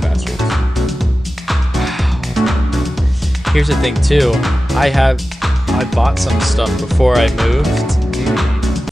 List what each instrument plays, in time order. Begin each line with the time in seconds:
0.02 analog synth bass B1, kick, closed hi-hat, tambourine, cabasa
0.15 closed hi-hat, high conga
0.27 finger snap, open hi-hat, tambourine, cabasa
0.39 analog synth bass A2, analog polysynth A3 C#4 D4 F#4, closed hi-hat, tambourine, cabasa
0.51 analog synth bass B1, analog polysynth A3 F#4, kick, clap, closed hi-hat, tambourine, high conga, cabasa
0.76 analog synth bass B1, analog polysynth A3 C#4 D4 F#4, open hi-hat, tambourine, cabasa
0.88 closed hi-hat, tambourine, high conga, low conga, cabasa
1.01 analog synth bass A1, kick, closed hi-hat, tambourine, cabasa
1.25 open hi-hat, tambourine, high conga, cabasa
1.38 finger snap, closed hi-hat, tambourine, cabasa
1.49 kick, clap, closed hi-hat, cabasa
1.62 closed hi-hat
1.74 analog synth bass B1, analog polysynth A3 C#4 D4 F#4, open hi-hat, tambourine, high conga, cabasa
1.87 finger snap, closed hi-hat, tambourine, cabasa
1.99 analog synth bass B1, kick, closed hi-hat, cabasa
2.12 closed hi-hat, high conga
2.23 finger snap, open hi-hat, tambourine, cabasa
2.36 analog synth bass A2, analog polysynth A3 C#4 D4 F#4, closed hi-hat, tambourine, cabasa
2.47 analog synth bass B1, analog polysynth A3 C#4 D4, kick, clap, closed hi-hat, tambourine, high conga, cabasa
2.73 analog synth bass B1, analog polysynth A3 C#4 D4 F#4, open hi-hat, tambourine, cabasa
2.85 closed hi-hat, tambourine, high conga, low conga, cabasa
2.97 analog synth bass A1, kick, closed hi-hat, tambourine, cabasa
3.22 kick, open hi-hat, tambourine, high conga, cabasa
3.35 finger snap, closed hi-hat, tambourine, cabasa
3.46 kick, clap, closed hi-hat, tambourine, cabasa
3.59 closed hi-hat
3.70 analog synth bass C#2, analog polysynth B3 C#4 E4 G#4, open hi-hat, tambourine, high conga, cabasa
3.84 finger snap, closed hi-hat, tambourine, cabasa
3.96 analog synth bass C#2, kick, closed hi-hat, cabasa
4.09 closed hi-hat, high conga
4.20 finger snap, open hi-hat, tambourine, cabasa
4.32 analog synth bass B2, analog polysynth B3 C#4 E4 G#4, closed hi-hat, tambourine, cabasa
4.44 analog synth bass C#2, analog polysynth B3 C#4 E4, kick, clap, closed hi-hat, tambourine, high conga, cabasa
4.69 analog synth bass C#2, analog polysynth B3 C#4 E4 G#4, open hi-hat, tambourine, cabasa
4.82 closed hi-hat, tambourine, high conga, low conga, cabasa
4.94 analog synth bass B1, kick, closed hi-hat, tambourine, cabasa
5.18 open hi-hat, tambourine, high conga, cabasa
5.31 finger snap, closed hi-hat, tambourine, cabasa
5.43 kick, clap, closed hi-hat, cabasa
5.56 closed hi-hat
5.67 analog synth bass F#2, analog polysynth A3 C#4 E4 G#4, open hi-hat, tambourine, high conga, cabasa
5.80 finger snap, closed hi-hat, tambourine, cabasa
5.92 analog synth bass F#2, kick, closed hi-hat, tambourine, cabasa
6.05 closed hi-hat, high conga
6.17 finger snap, open hi-hat, tambourine, cabasa
6.29 analog synth bass E2, analog polysynth A3 C#4 E4 G#4, closed hi-hat, tambourine, cabasa
6.41 analog synth bass F#2, analog polysynth A3 C#4 E4 G#4, kick, clap, closed hi-hat, tambourine, high conga, cabasa
6.54 closed hi-hat
6.66 analog synth bass F#2, analog polysynth A3 C#4 E4 G#4, open hi-hat, tambourine, cabasa
6.79 closed hi-hat, tambourine, high conga, low conga, cabasa
6.91 analog synth bass E2, kick, closed hi-hat, tambourine, cabasa
7.15 analog polysynth A3 C#4 E4 G#4, kick, open hi-hat, tambourine, high conga, cabasa
7.28 analog synth bass F#1, finger snap, closed hi-hat, tambourine, cabasa
7.39 analog synth bass F#1, analog polysynth A3 C#4 E4 G#4, kick, clap, closed hi-hat, tambourine, cabasa
7.52 closed hi-hat
7.64 analog synth bass A2, analog polysynth A3 C#4 D4 F#4, open hi-hat, tambourine, high conga, cabasa
7.77 finger snap, closed hi-hat, tambourine, cabasa
7.89 analog synth bass B1, kick, closed hi-hat, tambourine, cabasa
8.02 closed hi-hat, high conga
8.13 finger snap, open hi-hat, tambourine, cabasa
8.26 analog synth bass A2, analog polysynth A3 C#4 D4 F#4, closed hi-hat, tambourine, cabasa
8.38 analog synth bass B1, analog polysynth A3 C#4 D4 F#4, kick, clap, closed hi-hat, tambourine, high conga, cabasa
8.62 analog synth bass B1, analog polysynth A3 C#4 D4 F#4, open hi-hat, tambourine, cabasa
8.75 closed hi-hat, tambourine, high conga, low conga, cabasa